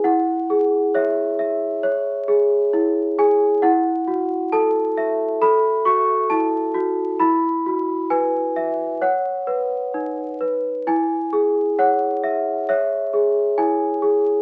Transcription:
\new Staff \with { instrumentName = "Celesta" } { \time 4/4 \key e \major \tempo 4 = 67 << { fis''4 e''2~ e''8 gis''8 | fis''4 a''4 b''8 cis'''8 a''4 | b''4 gis''4 fis''4. r8 | gis''4 fis''4 e''4 gis''4 | } \\ { e'8 gis'8 cis''8 e''8 cis''8 gis'8 e'8 gis'8 | e'8 fis'8 a'8 e''8 a'8 fis'8 e'8 fis'8 | e'8 fis'8 b'8 e''8 cis''8 b'8 dis'8 b'8 | e'8 gis'8 cis''8 e''8 cis''8 gis'8 e'8 gis'8 | } >> }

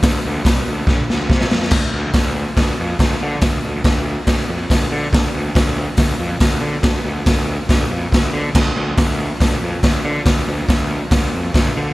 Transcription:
<<
  \new Staff \with { instrumentName = "Picked electric bass" } { \clef bass \time 4/4 \key d \minor \tempo 4 = 140 d,8 d,8 c,8 d,8 d,8 d,8 c8 f,8 | d,8 d,8 d,4 d,8 f,8 d,8 d8 | d,8 d,8 d,4 d,8 f,8 d,8 d8 | d,8 d,8 d,4 d,8 f,8 d,8 d8 |
d,8 d,8 d,4 d,8 f,8 d,8 d8 | d,8 d,8 d,4 d,8 f,8 d,8 d8 | d,8 d,8 d,4 d,8 f,8 d,8 d8 | }
  \new DrumStaff \with { instrumentName = "Drums" } \drummode { \time 4/4 <hho bd sn>4 <hho bd sn>4 <bd sn>8 sn8 <bd sn>16 sn16 sn16 sn16 | <cymc bd sn>4 <hho bd sn>4 <hho bd sn>4 <hho bd sn>4 | <hho bd sn>4 <hho bd sn>4 <hho bd sn>4 <hho bd sn>4 | <hho bd sn>4 <hho bd sn>4 <hho bd sn>4 <hho bd sn>4 |
<hho bd sn>4 <hho bd sn>4 <hho bd sn>4 <hho bd sn>4 | <cymc bd sn>4 <hho bd sn>4 <hho bd sn>4 <hho bd sn>4 | <hho bd sn>4 <hho bd sn>4 <hho bd sn>4 <hho bd sn>4 | }
>>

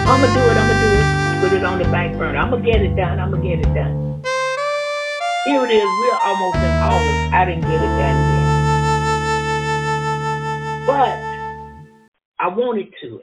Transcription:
<<
  \new Staff \with { instrumentName = "Harmonica" } { \time 12/8 \key g \major \tempo 4. = 61 f'8 g'2. r2 r8 | r4 c''8 d''4 f''8 a''8 c'''8 bes''8 e'8 ais'8 r8 | a'1. | }
  \new Staff \with { instrumentName = "Steel-string acoustic guitar" } { \clef bass \time 12/8 \key g \major << { <d b>8 f'4. f'4. f'2~ f'8 | r1 r4 cis'4 | <d c' e' fis'>1. | } \\ { g,4. d4. g,4. g,8 f,8 e,8 | d,4 r2. r8 dis,4. | d,1. | } >> }
  \new Staff \with { instrumentName = "Upright bass" } { \clef bass \time 12/8 \key g \major g,,4. d,4. g,,4 g,8 d,4. | d,4 r2. r8 dis,4. | d,1. | }
  \new DrumStaff \with { instrumentName = "Drums" } \drummode { \time 12/8 bd4. bd4. bd4. bd4. | bd4. r4. r4. bd4. | r4. r4. r4. r4. | }
>>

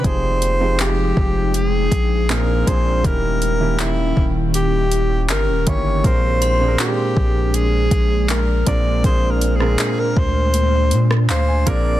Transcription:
<<
  \new Staff \with { instrumentName = "Synth bell" } { \time 4/4 \key bes \mixolydian \tempo 4 = 80 bes''8 r2. r8 | r1 | r8 c'''2.~ c'''8~ | c'''8 r2. r8 | }
  \new Staff \with { instrumentName = "Alto saxophone" } { \time 4/4 \key bes \mixolydian c''4 g'4 aes'4 bes'8 c''8 | bes'4 fes'8. r16 g'4 bes'8 des''8 | c''4 g'4 aes'4 bes'8 d''8 | \tuplet 3/2 { c''8 bes'8 aes'8~ } aes'16 bes'16 c''4. c''8 d''8 | }
  \new Staff \with { instrumentName = "Ambient pad" } { \time 4/4 \key bes \mixolydian <f aes ees' g''>2. r4 | <ees des' fes' g'>1 | <aes bes d'>1~ | <aes bes d'>1 | }
  \new Staff \with { instrumentName = "Grand piano" } { \time 4/4 \key bes \mixolydian << { r1 | r1 | r1 | r2. f''16 aes''8. | } \\ { <f c' ees' g' aes'>8 r16 <f aes c' ees' g'>4. r8. <bes, bes c' d' aes'>8 <bes, bes c' d' aes'>8 | <ees bes des' fes' g'>8 r16 <ees bes des' fes' g'>4. r4 r16 <ees bes des' fes' g'>8 | <bes, aes c' d' bes'>8 r16 <bes, aes c' d' aes' bes'>4. r4 r16 <bes, aes c' d' bes'>8 | <bes, aes c' d' aes'>8 r16 <bes, aes c' d' bes'>4. r4 r16 <bes, aes c' d' bes'>8 | } >> }
  \new Staff \with { instrumentName = "808-style bass" } { \clef bass \time 4/4 \key bes \mixolydian f,,4. f,,4 bes,,4 bes,,8 | r4. ees,,4. g,,16 ees,,16 g,,8 | bes,,4 r8 bes,,4 bes,,4 bes,,8 | bes,,4 r8 d,4 bes,8 d,8 bes,,8 | }
  \new DrumStaff \with { instrumentName = "Drums" } \drummode { \time 4/4 <hh bd>8 hh8 <hc hh>8 bd8 hh8 <hh bd>8 <hc hh>8 <hh bd>8 | <hh bd>8 hh8 <hc hh>8 bd8 hh8 hh8 <hc hh>8 <hh bd>8 | <hh bd>8 hh8 <hc hh>8 bd8 hh8 <hh bd>8 <hc hh>8 <hh bd>8 | <hh bd>8 hh16 ss16 <hc hh>8 bd8 hh8 hh16 ss16 <hc hh>8 <hh bd>8 | }
>>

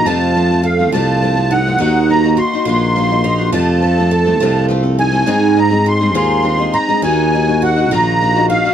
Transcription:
<<
  \new Staff \with { instrumentName = "Accordion" } { \time 6/8 \key f \phrygian \tempo 4. = 69 a''4 f''8 a''4 ges''8~ | ges''8 bes''8 c'''8 c'''4. | a''2 r8 aes''8~ | aes''8 bes''8 c'''8 c'''4 bes''8 |
aes''4 ges''8 bes''4 f''8 | }
  \new Staff \with { instrumentName = "Twelve-string acoustic guitar" } { \time 6/8 \key f \phrygian f'4 a'8 f'4 ees'8 | ees'4 ges'8 f'4 ees'8 | f'4 a'8 f'4 ees'8 | ees'4 ges'8 f'4 ees'8 |
ees'4 ges'8 f'4 ees'8 | }
  \new Staff \with { instrumentName = "Steel-string acoustic guitar" } { \time 6/8 \key f \phrygian <f, c f a c' f'>8 <f a c' f'>16 <f a c' f'>8 <f a c' f'>16 <f, c f a c' f'>8 <f a c' f'>16 <f a c' f'>8 <f a c' f'>16 | <ees bes ees' ges'>8 <ees bes ees' ges'>16 <bes ees' ges'>8 <bes ees' ges'>16 <ees bes ees' ges'>8 <ees bes ees' ges'>16 <bes ees' ges'>8 <bes ees' ges'>16 | <f, c f a c' a'>8 <f a c' a'>16 <f a c' a'>8 <f a c' a'>16 <f, c f a c' a'>8 <f a c' a'>16 <f a c' a'>8 <f a c' a'>16 | <aes, ees aes c' ees' aes'>8 <aes c' ees' aes'>16 <aes c' ees' aes'>8 <aes c' ees' aes'>16 <aes, ees aes c' ees' aes'>8 <aes c' ees' aes'>16 <aes c' ees' aes'>8 <aes c' ees' aes'>16 |
<ees bes ees' ges'>8 <ees bes ees' ges'>16 <bes ees' ges'>8 <bes ees' ges'>16 <ees bes ees' ges'>8 <ees bes ees' ges'>16 <bes ees' ges'>8 <bes ees' ges'>16 | }
  \new Staff \with { instrumentName = "Tuba" } { \clef bass \time 6/8 \key f \phrygian f,4. c,4. | ees,4 r8 bes,,4. | f,4. c,4. | aes,4. ees,4 r8 |
ees,4. bes,,4. | }
>>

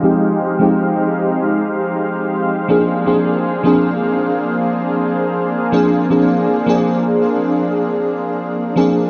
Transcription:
<<
  \new Staff \with { instrumentName = "Analog synth pad" } { \time 4/4 \key bes \mixolydian \tempo 4 = 79 << { <c'' f''>1~ | <c'' f''>1~ | <c'' f''>1 | } \\ { <aes ees' g'>2.~ <aes ees' g'>8 <bes d' aes'>8~ | <bes d' aes'>1~ | <bes d' aes'>1 | } >> }
  \new Staff \with { instrumentName = "FM electric piano" } { \time 4/4 \key bes \mixolydian <f aes c' ees' g'>8. <f aes c' ees' g'>2~ <f aes c' ees' g'>8. <f bes c' d' aes'>8 | <f bes c' d' aes'>8. <f bes c' d' aes'>2~ <f bes c' d' aes'>8. <f bes c' d' aes'>8 | <f bes c' d' aes'>8. <f bes c' d' aes'>2~ <f bes c' d' aes'>8. <f bes c' d' aes'>8 | }
>>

